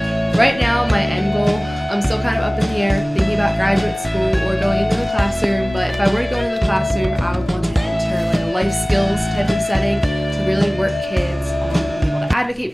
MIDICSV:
0, 0, Header, 1, 5, 480
1, 0, Start_track
1, 0, Tempo, 569801
1, 758, Time_signature, 4, 2, 24, 8
1, 10388, End_track
2, 0, Start_track
2, 0, Title_t, "Lead electric guitar"
2, 0, Program_c, 0, 29
2, 0, Note_on_c, 0, 73, 89
2, 534, Note_off_c, 0, 73, 0
2, 537, Note_on_c, 0, 74, 86
2, 754, Note_off_c, 0, 74, 0
2, 757, Note_on_c, 0, 76, 100
2, 995, Note_on_c, 0, 78, 84
2, 1006, Note_off_c, 0, 76, 0
2, 2406, Note_off_c, 0, 78, 0
2, 2707, Note_on_c, 0, 76, 116
2, 3066, Note_off_c, 0, 76, 0
2, 3069, Note_on_c, 0, 78, 107
2, 3412, Note_on_c, 0, 76, 81
2, 3427, Note_off_c, 0, 78, 0
2, 3655, Note_off_c, 0, 76, 0
2, 3659, Note_on_c, 0, 73, 99
2, 3893, Note_on_c, 0, 78, 108
2, 3899, Note_off_c, 0, 73, 0
2, 4378, Note_on_c, 0, 76, 89
2, 4383, Note_off_c, 0, 78, 0
2, 4938, Note_off_c, 0, 76, 0
2, 4967, Note_on_c, 0, 74, 90
2, 5337, Note_off_c, 0, 74, 0
2, 5344, Note_on_c, 0, 76, 80
2, 6020, Note_off_c, 0, 76, 0
2, 6550, Note_on_c, 0, 76, 101
2, 7072, Note_off_c, 0, 76, 0
2, 7072, Note_on_c, 0, 74, 101
2, 7258, Note_on_c, 0, 78, 88
2, 7277, Note_off_c, 0, 74, 0
2, 7989, Note_on_c, 0, 76, 106
2, 7991, Note_off_c, 0, 78, 0
2, 8459, Note_off_c, 0, 76, 0
2, 8463, Note_on_c, 0, 74, 81
2, 10096, Note_off_c, 0, 74, 0
2, 10388, End_track
3, 0, Start_track
3, 0, Title_t, "Twelve-string acoustic guitar"
3, 0, Program_c, 1, 25
3, 14, Note_on_c, 1, 64, 49
3, 30, Note_on_c, 1, 61, 42
3, 39, Note_on_c, 1, 57, 44
3, 252, Note_on_c, 1, 45, 87
3, 255, Note_on_c, 1, 52, 79
3, 256, Note_off_c, 1, 57, 0
3, 256, Note_off_c, 1, 61, 0
3, 263, Note_off_c, 1, 64, 0
3, 266, Note_on_c, 1, 57, 92
3, 266, Note_on_c, 1, 61, 85
3, 273, Note_on_c, 1, 64, 82
3, 486, Note_off_c, 1, 64, 0
3, 496, Note_on_c, 1, 64, 57
3, 505, Note_off_c, 1, 45, 0
3, 505, Note_off_c, 1, 61, 0
3, 507, Note_off_c, 1, 52, 0
3, 512, Note_off_c, 1, 57, 0
3, 515, Note_on_c, 1, 61, 60
3, 525, Note_on_c, 1, 57, 41
3, 732, Note_on_c, 1, 50, 76
3, 735, Note_off_c, 1, 64, 0
3, 737, Note_off_c, 1, 57, 0
3, 743, Note_on_c, 1, 54, 84
3, 745, Note_on_c, 1, 64, 82
3, 746, Note_off_c, 1, 61, 0
3, 747, Note_on_c, 1, 57, 88
3, 749, Note_on_c, 1, 62, 83
3, 967, Note_off_c, 1, 64, 0
3, 977, Note_off_c, 1, 62, 0
3, 977, Note_on_c, 1, 64, 50
3, 986, Note_off_c, 1, 50, 0
3, 987, Note_off_c, 1, 57, 0
3, 987, Note_on_c, 1, 62, 50
3, 991, Note_off_c, 1, 54, 0
3, 997, Note_on_c, 1, 57, 39
3, 1215, Note_off_c, 1, 57, 0
3, 1217, Note_on_c, 1, 50, 80
3, 1219, Note_on_c, 1, 54, 78
3, 1220, Note_off_c, 1, 64, 0
3, 1224, Note_off_c, 1, 62, 0
3, 1226, Note_on_c, 1, 57, 76
3, 1230, Note_on_c, 1, 64, 89
3, 1234, Note_on_c, 1, 62, 79
3, 1451, Note_off_c, 1, 64, 0
3, 1461, Note_off_c, 1, 62, 0
3, 1462, Note_on_c, 1, 64, 49
3, 1467, Note_off_c, 1, 57, 0
3, 1469, Note_off_c, 1, 50, 0
3, 1470, Note_off_c, 1, 54, 0
3, 1471, Note_on_c, 1, 62, 48
3, 1477, Note_on_c, 1, 57, 39
3, 1681, Note_off_c, 1, 57, 0
3, 1688, Note_on_c, 1, 54, 55
3, 1691, Note_on_c, 1, 57, 66
3, 1696, Note_off_c, 1, 62, 0
3, 1698, Note_off_c, 1, 64, 0
3, 1706, Note_on_c, 1, 62, 67
3, 1708, Note_on_c, 1, 64, 72
3, 1930, Note_off_c, 1, 64, 0
3, 1937, Note_off_c, 1, 62, 0
3, 1940, Note_on_c, 1, 64, 63
3, 1943, Note_off_c, 1, 57, 0
3, 1945, Note_off_c, 1, 54, 0
3, 1947, Note_on_c, 1, 62, 51
3, 1953, Note_on_c, 1, 57, 48
3, 2182, Note_off_c, 1, 57, 0
3, 2185, Note_off_c, 1, 62, 0
3, 2186, Note_off_c, 1, 64, 0
3, 2187, Note_on_c, 1, 50, 91
3, 2190, Note_on_c, 1, 54, 101
3, 2192, Note_on_c, 1, 57, 102
3, 2195, Note_on_c, 1, 62, 105
3, 2196, Note_on_c, 1, 64, 95
3, 2413, Note_off_c, 1, 64, 0
3, 2423, Note_on_c, 1, 64, 68
3, 2429, Note_off_c, 1, 62, 0
3, 2435, Note_off_c, 1, 50, 0
3, 2436, Note_off_c, 1, 54, 0
3, 2437, Note_off_c, 1, 57, 0
3, 2439, Note_on_c, 1, 62, 63
3, 2452, Note_on_c, 1, 57, 57
3, 2673, Note_off_c, 1, 64, 0
3, 2676, Note_on_c, 1, 45, 82
3, 2677, Note_off_c, 1, 57, 0
3, 2681, Note_off_c, 1, 62, 0
3, 2681, Note_on_c, 1, 52, 91
3, 2687, Note_on_c, 1, 57, 93
3, 2689, Note_on_c, 1, 64, 92
3, 2690, Note_on_c, 1, 61, 93
3, 2904, Note_off_c, 1, 64, 0
3, 2911, Note_off_c, 1, 61, 0
3, 2914, Note_on_c, 1, 64, 53
3, 2920, Note_off_c, 1, 45, 0
3, 2921, Note_on_c, 1, 61, 50
3, 2922, Note_off_c, 1, 52, 0
3, 2923, Note_off_c, 1, 57, 0
3, 2933, Note_on_c, 1, 57, 42
3, 3155, Note_off_c, 1, 57, 0
3, 3156, Note_on_c, 1, 45, 72
3, 3158, Note_off_c, 1, 61, 0
3, 3159, Note_off_c, 1, 64, 0
3, 3163, Note_on_c, 1, 52, 86
3, 3165, Note_on_c, 1, 57, 83
3, 3168, Note_on_c, 1, 61, 86
3, 3174, Note_on_c, 1, 64, 86
3, 3394, Note_off_c, 1, 64, 0
3, 3400, Note_off_c, 1, 45, 0
3, 3401, Note_off_c, 1, 61, 0
3, 3403, Note_off_c, 1, 52, 0
3, 3404, Note_on_c, 1, 64, 53
3, 3405, Note_off_c, 1, 57, 0
3, 3411, Note_on_c, 1, 61, 45
3, 3424, Note_on_c, 1, 57, 46
3, 3630, Note_off_c, 1, 57, 0
3, 3632, Note_on_c, 1, 52, 56
3, 3639, Note_off_c, 1, 64, 0
3, 3640, Note_on_c, 1, 57, 55
3, 3642, Note_off_c, 1, 61, 0
3, 3649, Note_on_c, 1, 64, 48
3, 3652, Note_on_c, 1, 61, 57
3, 3870, Note_off_c, 1, 64, 0
3, 3878, Note_off_c, 1, 52, 0
3, 3880, Note_off_c, 1, 61, 0
3, 3880, Note_on_c, 1, 64, 56
3, 3882, Note_off_c, 1, 57, 0
3, 3890, Note_on_c, 1, 61, 49
3, 3905, Note_on_c, 1, 57, 50
3, 4122, Note_off_c, 1, 57, 0
3, 4122, Note_off_c, 1, 64, 0
3, 4125, Note_on_c, 1, 45, 78
3, 4127, Note_off_c, 1, 61, 0
3, 4132, Note_on_c, 1, 52, 93
3, 4132, Note_on_c, 1, 57, 85
3, 4139, Note_on_c, 1, 61, 84
3, 4140, Note_on_c, 1, 64, 85
3, 4359, Note_off_c, 1, 64, 0
3, 4365, Note_off_c, 1, 45, 0
3, 4368, Note_off_c, 1, 52, 0
3, 4368, Note_off_c, 1, 57, 0
3, 4369, Note_on_c, 1, 64, 58
3, 4372, Note_off_c, 1, 61, 0
3, 4380, Note_on_c, 1, 59, 57
3, 4386, Note_on_c, 1, 56, 51
3, 4395, Note_on_c, 1, 54, 45
3, 4607, Note_off_c, 1, 64, 0
3, 4608, Note_on_c, 1, 40, 77
3, 4609, Note_off_c, 1, 54, 0
3, 4612, Note_off_c, 1, 56, 0
3, 4612, Note_off_c, 1, 59, 0
3, 4614, Note_on_c, 1, 47, 92
3, 4619, Note_on_c, 1, 54, 85
3, 4622, Note_on_c, 1, 56, 93
3, 4628, Note_on_c, 1, 59, 86
3, 4632, Note_on_c, 1, 64, 85
3, 4843, Note_off_c, 1, 64, 0
3, 4846, Note_off_c, 1, 40, 0
3, 4848, Note_off_c, 1, 59, 0
3, 4849, Note_off_c, 1, 47, 0
3, 4852, Note_off_c, 1, 54, 0
3, 4853, Note_off_c, 1, 56, 0
3, 4853, Note_on_c, 1, 64, 58
3, 4858, Note_on_c, 1, 59, 49
3, 4870, Note_on_c, 1, 56, 48
3, 4874, Note_on_c, 1, 54, 47
3, 5082, Note_off_c, 1, 54, 0
3, 5085, Note_off_c, 1, 56, 0
3, 5089, Note_off_c, 1, 64, 0
3, 5089, Note_on_c, 1, 40, 84
3, 5090, Note_on_c, 1, 47, 73
3, 5091, Note_off_c, 1, 59, 0
3, 5092, Note_on_c, 1, 54, 77
3, 5095, Note_on_c, 1, 56, 80
3, 5101, Note_on_c, 1, 59, 83
3, 5107, Note_on_c, 1, 64, 93
3, 5304, Note_off_c, 1, 64, 0
3, 5313, Note_off_c, 1, 59, 0
3, 5314, Note_on_c, 1, 64, 54
3, 5316, Note_off_c, 1, 56, 0
3, 5323, Note_on_c, 1, 59, 47
3, 5326, Note_on_c, 1, 56, 52
3, 5327, Note_off_c, 1, 40, 0
3, 5327, Note_off_c, 1, 47, 0
3, 5328, Note_off_c, 1, 54, 0
3, 5337, Note_on_c, 1, 54, 43
3, 5553, Note_off_c, 1, 54, 0
3, 5559, Note_off_c, 1, 64, 0
3, 5562, Note_off_c, 1, 56, 0
3, 5563, Note_on_c, 1, 54, 52
3, 5564, Note_off_c, 1, 59, 0
3, 5566, Note_on_c, 1, 57, 55
3, 5580, Note_on_c, 1, 62, 52
3, 5584, Note_on_c, 1, 64, 50
3, 5774, Note_off_c, 1, 64, 0
3, 5784, Note_off_c, 1, 62, 0
3, 5784, Note_on_c, 1, 64, 54
3, 5795, Note_on_c, 1, 62, 52
3, 5804, Note_off_c, 1, 54, 0
3, 5805, Note_off_c, 1, 57, 0
3, 5814, Note_on_c, 1, 57, 45
3, 6027, Note_off_c, 1, 62, 0
3, 6028, Note_on_c, 1, 50, 85
3, 6029, Note_off_c, 1, 57, 0
3, 6032, Note_on_c, 1, 54, 87
3, 6034, Note_off_c, 1, 64, 0
3, 6037, Note_on_c, 1, 62, 96
3, 6039, Note_on_c, 1, 57, 85
3, 6043, Note_on_c, 1, 64, 103
3, 6272, Note_off_c, 1, 64, 0
3, 6276, Note_off_c, 1, 50, 0
3, 6277, Note_off_c, 1, 62, 0
3, 6278, Note_off_c, 1, 54, 0
3, 6282, Note_off_c, 1, 57, 0
3, 6282, Note_on_c, 1, 64, 62
3, 6287, Note_on_c, 1, 62, 60
3, 6301, Note_on_c, 1, 57, 51
3, 6514, Note_on_c, 1, 45, 76
3, 6516, Note_off_c, 1, 57, 0
3, 6518, Note_on_c, 1, 52, 87
3, 6523, Note_off_c, 1, 64, 0
3, 6525, Note_off_c, 1, 62, 0
3, 6526, Note_on_c, 1, 57, 84
3, 6531, Note_on_c, 1, 64, 90
3, 6533, Note_on_c, 1, 61, 90
3, 6751, Note_off_c, 1, 64, 0
3, 6759, Note_off_c, 1, 45, 0
3, 6761, Note_off_c, 1, 52, 0
3, 6761, Note_on_c, 1, 64, 53
3, 6765, Note_off_c, 1, 57, 0
3, 6765, Note_off_c, 1, 61, 0
3, 6776, Note_on_c, 1, 61, 50
3, 6786, Note_on_c, 1, 57, 40
3, 7002, Note_off_c, 1, 64, 0
3, 7005, Note_off_c, 1, 61, 0
3, 7006, Note_off_c, 1, 57, 0
3, 7007, Note_on_c, 1, 45, 83
3, 7010, Note_on_c, 1, 52, 81
3, 7016, Note_on_c, 1, 57, 94
3, 7016, Note_on_c, 1, 61, 82
3, 7018, Note_on_c, 1, 64, 79
3, 7233, Note_off_c, 1, 64, 0
3, 7242, Note_off_c, 1, 61, 0
3, 7243, Note_on_c, 1, 64, 58
3, 7245, Note_off_c, 1, 45, 0
3, 7246, Note_off_c, 1, 52, 0
3, 7250, Note_off_c, 1, 57, 0
3, 7252, Note_on_c, 1, 61, 49
3, 7261, Note_on_c, 1, 57, 46
3, 7480, Note_off_c, 1, 57, 0
3, 7481, Note_on_c, 1, 52, 52
3, 7483, Note_off_c, 1, 64, 0
3, 7487, Note_off_c, 1, 61, 0
3, 7490, Note_on_c, 1, 57, 58
3, 7502, Note_on_c, 1, 61, 61
3, 7503, Note_on_c, 1, 64, 59
3, 7700, Note_off_c, 1, 64, 0
3, 7710, Note_on_c, 1, 64, 53
3, 7715, Note_off_c, 1, 61, 0
3, 7721, Note_off_c, 1, 57, 0
3, 7722, Note_off_c, 1, 52, 0
3, 7725, Note_on_c, 1, 61, 47
3, 7731, Note_on_c, 1, 57, 42
3, 7949, Note_off_c, 1, 57, 0
3, 7956, Note_off_c, 1, 64, 0
3, 7956, Note_on_c, 1, 45, 71
3, 7957, Note_on_c, 1, 52, 76
3, 7959, Note_on_c, 1, 57, 83
3, 7960, Note_off_c, 1, 61, 0
3, 7967, Note_on_c, 1, 64, 87
3, 7970, Note_on_c, 1, 61, 88
3, 8173, Note_off_c, 1, 64, 0
3, 8183, Note_on_c, 1, 64, 55
3, 8192, Note_off_c, 1, 61, 0
3, 8199, Note_off_c, 1, 45, 0
3, 8199, Note_off_c, 1, 52, 0
3, 8200, Note_off_c, 1, 57, 0
3, 8202, Note_on_c, 1, 61, 59
3, 8209, Note_on_c, 1, 57, 50
3, 8428, Note_off_c, 1, 57, 0
3, 8428, Note_on_c, 1, 50, 81
3, 8432, Note_off_c, 1, 64, 0
3, 8438, Note_on_c, 1, 54, 84
3, 8438, Note_on_c, 1, 57, 86
3, 8441, Note_on_c, 1, 64, 91
3, 8442, Note_off_c, 1, 61, 0
3, 8446, Note_on_c, 1, 62, 90
3, 8655, Note_off_c, 1, 64, 0
3, 8661, Note_off_c, 1, 62, 0
3, 8665, Note_on_c, 1, 64, 58
3, 8671, Note_on_c, 1, 62, 48
3, 8674, Note_off_c, 1, 50, 0
3, 8677, Note_off_c, 1, 57, 0
3, 8679, Note_off_c, 1, 54, 0
3, 8687, Note_on_c, 1, 57, 41
3, 8907, Note_off_c, 1, 57, 0
3, 8909, Note_off_c, 1, 62, 0
3, 8913, Note_off_c, 1, 64, 0
3, 8913, Note_on_c, 1, 50, 76
3, 8917, Note_on_c, 1, 57, 87
3, 8919, Note_on_c, 1, 62, 83
3, 8922, Note_on_c, 1, 54, 78
3, 8930, Note_on_c, 1, 64, 91
3, 9135, Note_off_c, 1, 64, 0
3, 9145, Note_off_c, 1, 62, 0
3, 9145, Note_on_c, 1, 64, 63
3, 9152, Note_off_c, 1, 57, 0
3, 9155, Note_on_c, 1, 62, 64
3, 9157, Note_off_c, 1, 50, 0
3, 9161, Note_off_c, 1, 54, 0
3, 9162, Note_on_c, 1, 57, 51
3, 9371, Note_off_c, 1, 62, 0
3, 9372, Note_off_c, 1, 57, 0
3, 9372, Note_on_c, 1, 54, 50
3, 9381, Note_on_c, 1, 62, 65
3, 9382, Note_on_c, 1, 57, 66
3, 9383, Note_off_c, 1, 64, 0
3, 9393, Note_on_c, 1, 64, 64
3, 9597, Note_off_c, 1, 64, 0
3, 9607, Note_on_c, 1, 64, 55
3, 9617, Note_off_c, 1, 62, 0
3, 9626, Note_off_c, 1, 54, 0
3, 9627, Note_off_c, 1, 57, 0
3, 9627, Note_on_c, 1, 62, 62
3, 9637, Note_on_c, 1, 57, 53
3, 9852, Note_off_c, 1, 57, 0
3, 9854, Note_on_c, 1, 50, 83
3, 9855, Note_off_c, 1, 62, 0
3, 9856, Note_off_c, 1, 64, 0
3, 9857, Note_on_c, 1, 54, 100
3, 9862, Note_on_c, 1, 57, 102
3, 9865, Note_on_c, 1, 62, 103
3, 9866, Note_on_c, 1, 64, 101
3, 10094, Note_off_c, 1, 64, 0
3, 10104, Note_on_c, 1, 64, 72
3, 10107, Note_off_c, 1, 50, 0
3, 10108, Note_off_c, 1, 54, 0
3, 10108, Note_off_c, 1, 62, 0
3, 10111, Note_off_c, 1, 57, 0
3, 10118, Note_on_c, 1, 62, 59
3, 10133, Note_on_c, 1, 57, 60
3, 10343, Note_on_c, 1, 45, 87
3, 10345, Note_on_c, 1, 52, 82
3, 10348, Note_off_c, 1, 57, 0
3, 10351, Note_off_c, 1, 64, 0
3, 10354, Note_off_c, 1, 62, 0
3, 10358, Note_on_c, 1, 57, 91
3, 10358, Note_on_c, 1, 61, 91
3, 10361, Note_on_c, 1, 64, 98
3, 10388, Note_off_c, 1, 45, 0
3, 10388, Note_off_c, 1, 52, 0
3, 10388, Note_off_c, 1, 57, 0
3, 10388, Note_off_c, 1, 61, 0
3, 10388, Note_off_c, 1, 64, 0
3, 10388, End_track
4, 0, Start_track
4, 0, Title_t, "Fingered electric bass"
4, 0, Program_c, 2, 33
4, 0, Note_on_c, 2, 33, 105
4, 406, Note_off_c, 2, 33, 0
4, 519, Note_on_c, 2, 37, 86
4, 721, Note_off_c, 2, 37, 0
4, 757, Note_on_c, 2, 38, 110
4, 1567, Note_off_c, 2, 38, 0
4, 1723, Note_on_c, 2, 37, 97
4, 2329, Note_off_c, 2, 37, 0
4, 2448, Note_on_c, 2, 50, 91
4, 2648, Note_off_c, 2, 50, 0
4, 2686, Note_on_c, 2, 33, 107
4, 3291, Note_off_c, 2, 33, 0
4, 3407, Note_on_c, 2, 33, 93
4, 3607, Note_off_c, 2, 33, 0
4, 3652, Note_on_c, 2, 33, 102
4, 4255, Note_off_c, 2, 33, 0
4, 4370, Note_on_c, 2, 28, 87
4, 4570, Note_off_c, 2, 28, 0
4, 5573, Note_on_c, 2, 38, 90
4, 5772, Note_off_c, 2, 38, 0
4, 5813, Note_on_c, 2, 37, 77
4, 6025, Note_off_c, 2, 37, 0
4, 6054, Note_on_c, 2, 35, 84
4, 6266, Note_off_c, 2, 35, 0
4, 6303, Note_on_c, 2, 33, 88
4, 6510, Note_off_c, 2, 33, 0
4, 6538, Note_on_c, 2, 33, 104
4, 7137, Note_off_c, 2, 33, 0
4, 7258, Note_on_c, 2, 33, 93
4, 7453, Note_off_c, 2, 33, 0
4, 7498, Note_on_c, 2, 33, 100
4, 8096, Note_off_c, 2, 33, 0
4, 8217, Note_on_c, 2, 37, 99
4, 8412, Note_off_c, 2, 37, 0
4, 8454, Note_on_c, 2, 38, 108
4, 9256, Note_off_c, 2, 38, 0
4, 9411, Note_on_c, 2, 37, 92
4, 10011, Note_off_c, 2, 37, 0
4, 10127, Note_on_c, 2, 50, 90
4, 10326, Note_off_c, 2, 50, 0
4, 10388, End_track
5, 0, Start_track
5, 0, Title_t, "Drums"
5, 29, Note_on_c, 9, 51, 69
5, 113, Note_off_c, 9, 51, 0
5, 277, Note_on_c, 9, 51, 100
5, 287, Note_on_c, 9, 38, 121
5, 361, Note_off_c, 9, 51, 0
5, 371, Note_off_c, 9, 38, 0
5, 513, Note_on_c, 9, 51, 80
5, 517, Note_on_c, 9, 36, 91
5, 597, Note_off_c, 9, 51, 0
5, 601, Note_off_c, 9, 36, 0
5, 752, Note_on_c, 9, 51, 106
5, 757, Note_on_c, 9, 36, 119
5, 836, Note_off_c, 9, 51, 0
5, 842, Note_off_c, 9, 36, 0
5, 988, Note_on_c, 9, 51, 68
5, 1072, Note_off_c, 9, 51, 0
5, 1230, Note_on_c, 9, 51, 102
5, 1240, Note_on_c, 9, 38, 114
5, 1315, Note_off_c, 9, 51, 0
5, 1325, Note_off_c, 9, 38, 0
5, 1482, Note_on_c, 9, 51, 66
5, 1567, Note_off_c, 9, 51, 0
5, 1721, Note_on_c, 9, 36, 83
5, 1722, Note_on_c, 9, 51, 87
5, 1806, Note_off_c, 9, 36, 0
5, 1807, Note_off_c, 9, 51, 0
5, 1956, Note_on_c, 9, 51, 72
5, 2041, Note_off_c, 9, 51, 0
5, 2195, Note_on_c, 9, 51, 103
5, 2205, Note_on_c, 9, 38, 112
5, 2279, Note_off_c, 9, 51, 0
5, 2290, Note_off_c, 9, 38, 0
5, 2442, Note_on_c, 9, 51, 86
5, 2443, Note_on_c, 9, 36, 86
5, 2526, Note_off_c, 9, 51, 0
5, 2527, Note_off_c, 9, 36, 0
5, 2684, Note_on_c, 9, 36, 121
5, 2684, Note_on_c, 9, 51, 110
5, 2768, Note_off_c, 9, 36, 0
5, 2768, Note_off_c, 9, 51, 0
5, 2926, Note_on_c, 9, 51, 76
5, 3011, Note_off_c, 9, 51, 0
5, 3164, Note_on_c, 9, 51, 107
5, 3174, Note_on_c, 9, 38, 108
5, 3249, Note_off_c, 9, 51, 0
5, 3259, Note_off_c, 9, 38, 0
5, 3407, Note_on_c, 9, 51, 74
5, 3491, Note_off_c, 9, 51, 0
5, 3648, Note_on_c, 9, 51, 87
5, 3649, Note_on_c, 9, 36, 85
5, 3732, Note_off_c, 9, 51, 0
5, 3734, Note_off_c, 9, 36, 0
5, 3891, Note_on_c, 9, 51, 78
5, 3975, Note_off_c, 9, 51, 0
5, 4130, Note_on_c, 9, 51, 110
5, 4140, Note_on_c, 9, 38, 113
5, 4214, Note_off_c, 9, 51, 0
5, 4225, Note_off_c, 9, 38, 0
5, 4368, Note_on_c, 9, 49, 108
5, 4369, Note_on_c, 9, 36, 113
5, 4452, Note_off_c, 9, 49, 0
5, 4453, Note_off_c, 9, 36, 0
5, 4854, Note_on_c, 9, 51, 61
5, 4938, Note_off_c, 9, 51, 0
5, 5096, Note_on_c, 9, 51, 98
5, 5106, Note_on_c, 9, 38, 110
5, 5180, Note_off_c, 9, 51, 0
5, 5190, Note_off_c, 9, 38, 0
5, 5330, Note_on_c, 9, 51, 67
5, 5414, Note_off_c, 9, 51, 0
5, 5574, Note_on_c, 9, 36, 77
5, 5583, Note_on_c, 9, 38, 67
5, 5658, Note_off_c, 9, 36, 0
5, 5667, Note_off_c, 9, 38, 0
5, 5692, Note_on_c, 9, 48, 63
5, 5777, Note_off_c, 9, 48, 0
5, 5813, Note_on_c, 9, 36, 69
5, 5897, Note_off_c, 9, 36, 0
5, 5933, Note_on_c, 9, 36, 70
5, 6017, Note_off_c, 9, 36, 0
5, 6053, Note_on_c, 9, 36, 87
5, 6137, Note_off_c, 9, 36, 0
5, 6179, Note_on_c, 9, 45, 80
5, 6263, Note_off_c, 9, 45, 0
5, 6304, Note_on_c, 9, 38, 112
5, 6388, Note_off_c, 9, 38, 0
5, 6427, Note_on_c, 9, 38, 92
5, 6511, Note_off_c, 9, 38, 0
5, 6535, Note_on_c, 9, 36, 124
5, 6538, Note_on_c, 9, 57, 127
5, 6619, Note_off_c, 9, 36, 0
5, 6622, Note_off_c, 9, 57, 0
5, 6780, Note_on_c, 9, 51, 72
5, 6864, Note_off_c, 9, 51, 0
5, 7010, Note_on_c, 9, 51, 104
5, 7020, Note_on_c, 9, 38, 127
5, 7094, Note_off_c, 9, 51, 0
5, 7104, Note_off_c, 9, 38, 0
5, 7247, Note_on_c, 9, 51, 82
5, 7331, Note_off_c, 9, 51, 0
5, 7494, Note_on_c, 9, 36, 83
5, 7495, Note_on_c, 9, 51, 106
5, 7578, Note_off_c, 9, 36, 0
5, 7579, Note_off_c, 9, 51, 0
5, 7741, Note_on_c, 9, 51, 77
5, 7825, Note_off_c, 9, 51, 0
5, 7981, Note_on_c, 9, 51, 103
5, 7992, Note_on_c, 9, 38, 110
5, 8066, Note_off_c, 9, 51, 0
5, 8076, Note_off_c, 9, 38, 0
5, 8213, Note_on_c, 9, 36, 84
5, 8219, Note_on_c, 9, 51, 78
5, 8298, Note_off_c, 9, 36, 0
5, 8303, Note_off_c, 9, 51, 0
5, 8452, Note_on_c, 9, 36, 125
5, 8452, Note_on_c, 9, 51, 99
5, 8536, Note_off_c, 9, 36, 0
5, 8537, Note_off_c, 9, 51, 0
5, 8693, Note_on_c, 9, 51, 73
5, 8778, Note_off_c, 9, 51, 0
5, 8928, Note_on_c, 9, 51, 98
5, 8938, Note_on_c, 9, 38, 121
5, 9013, Note_off_c, 9, 51, 0
5, 9023, Note_off_c, 9, 38, 0
5, 9166, Note_on_c, 9, 51, 80
5, 9250, Note_off_c, 9, 51, 0
5, 9406, Note_on_c, 9, 36, 84
5, 9406, Note_on_c, 9, 51, 95
5, 9490, Note_off_c, 9, 36, 0
5, 9490, Note_off_c, 9, 51, 0
5, 9648, Note_on_c, 9, 51, 71
5, 9732, Note_off_c, 9, 51, 0
5, 9889, Note_on_c, 9, 51, 106
5, 9899, Note_on_c, 9, 38, 121
5, 9973, Note_off_c, 9, 51, 0
5, 9984, Note_off_c, 9, 38, 0
5, 10128, Note_on_c, 9, 36, 92
5, 10137, Note_on_c, 9, 51, 78
5, 10212, Note_off_c, 9, 36, 0
5, 10221, Note_off_c, 9, 51, 0
5, 10388, End_track
0, 0, End_of_file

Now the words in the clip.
Right now, my end goal, I'm still kind of up in the air, thinking about graduate school or going into the classroom. But if I were to go into the classroom, I would want to enter like a life skills type of setting to really work kids on being able to advocate